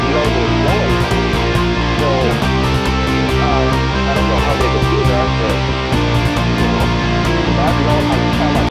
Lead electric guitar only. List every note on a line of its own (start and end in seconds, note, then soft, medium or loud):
0.00 0.10 G4 medium
0.00 0.15 G5 loud
0.13 0.24 F4 medium
0.13 0.26 F5 medium
0.26 0.66 E4 medium
0.26 0.69 E5 loud
0.69 0.99 F4 medium
0.69 1.02 F5 medium
1.04 1.33 G4 medium
1.04 1.36 G5 medium
1.34 2.17 F4 medium
1.34 2.17 F5 medium
2.44 2.63 G4 medium
2.44 2.65 G5 medium
2.64 2.85 A4 medium
2.64 2.85 A5 medium
2.86 3.26 A4 medium
2.86 3.27 A5 medium
3.27 3.69 G4 medium
3.27 3.74 G5 medium
3.72 3.93 A#4 medium
3.72 3.95 A#5 loud
3.95 4.36 C5 medium
3.95 4.37 C6 loud
4.38 4.58 A4 medium
4.38 4.60 A5 medium
4.60 5.22 G4 medium
4.60 5.21 G5 medium
5.94 6.33 D4 medium
5.94 6.39 D5 loud
6.37 6.77 F4 medium
6.37 6.82 F5 loud
6.83 7.22 F4 medium
6.83 7.26 F5 loud
7.26 7.45 E4 medium
7.26 7.47 E5 loud
7.44 8.69 D4 medium
7.44 8.69 D5 medium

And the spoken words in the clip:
know that it's going on. So uh, I don't know how they would do that, but you know, if I'd known, I found out